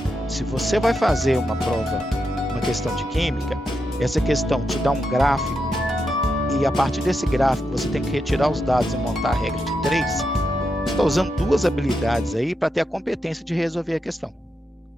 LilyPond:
<<
  \new Staff \with { instrumentName = "Mandolin" } { \time 4/4 \key a \mixolydian \tempo 4 = 117 r4. fis''16 e''16 fis''16 e''16 fis''16 e''16 fis''16 e''16 fis''16 e''16 | fis''16 e''16 fis''16 e''16 fis''16 e''16 b'2 r8 | r4 \tuplet 3/2 { r4 cis'''8 b''8 cis'''8 b''8 a''8 fis''8 d''8~ } | d''4.~ d''16 r2 r16 |
r4 \tuplet 3/2 { r4 cis'''8 b''8 cis'''8 b''8 a''8 fis''8 d''8~ } | d''4.~ d''16 r2 r16 | }
  \new Staff \with { instrumentName = "Steel-string acoustic guitar" } { \time 4/4 \key a \mixolydian <a, e a cis' e' a'>8 <a cis' e' a'>8 <a, e a cis' e' a'>8 <a cis' e' a'>8 <a cis' e' a'>8 <a cis' e' a'>8 <a, e a cis' e' a'>8 <a cis' e' a'>8 | <g d' g' b'>8 <d' g' b'>8 <g d' g' b'>8 <d' g' b'>8 <g d' g' b'>8 <d' g' b'>8 <g d' g' b'>8 <d' g' b'>8 | <a, e a cis' e' a'>8 <a cis' e' a'>8 <a, e a cis' e' a'>8 <a cis' e' a'>8 <a cis' e' a'>8 <a cis' e' a'>8 <a, e a cis' e' a'>8 <a cis' e' a'>8 | <d a d' fis' a'>8 <d' fis' a'>8 <d a d' fis' a'>8 <d' fis' a'>8 <a d' fis' a'>8 <d' fis' a'>8 <d a d' fis' a'>8 <d' fis' a'>8 |
<a, e a cis' e' a'>8 <a cis' e' a'>8 <a, e a cis' e' a'>8 <a cis' e' a'>8 <a cis' e' a'>8 <a cis' e' a'>8 <a, e a cis' e' a'>8 <a cis' e' a'>8 | <g d' g' b'>8 <d' g' b'>8 <g d' g' b'>8 <d' g' b'>8 <g d' g' b'>8 <d' g' b'>8 <g d' g' b'>8 <d' g' b'>8 | }
  \new Staff \with { instrumentName = "Analog synth bass" } { \clef bass \time 4/4 \key a \mixolydian a,,2 e,,2 | g,,2 cis,4 b,,4 | a,,2 e,,2 | d,2 a,,2 |
a,,2 e,,2 | g,,2 d,2 | }
  \new DrumStaff \with { instrumentName = "Drums" } \drummode { \time 4/4 <hh bd>4 <hh sn>8 hh8 <hh bd>8 hh8 <hh sn>8 hh8 | <hh bd>4 <hh sn>8 hh8 <hh bd>8 hh8 <hh sn>8 hh8 | <hh bd>4 <hh sn>8 hh8 <hh bd>8 hh8 <hh sn>8 hh8 | <hh bd>4 <hh sn>8 hh8 <hh bd>8 hh8 <hh sn>8 hh8 |
<hh bd>4 <hh sn>8 hh8 <hh bd>8 hh8 <hh sn>8 hh8 | <hh bd>4 <hh sn>8 hh8 <hh bd>8 hh8 <hh sn>8 hh8 | }
>>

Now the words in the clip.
Se você vai fazer uma prova, uma questão de química, essa questão te dá um gráfico e a partir desse gráfico você tem que retirar os dados e montar a regra de três. Você está usando duas habilidades aí para ter a competência de resolver a questão.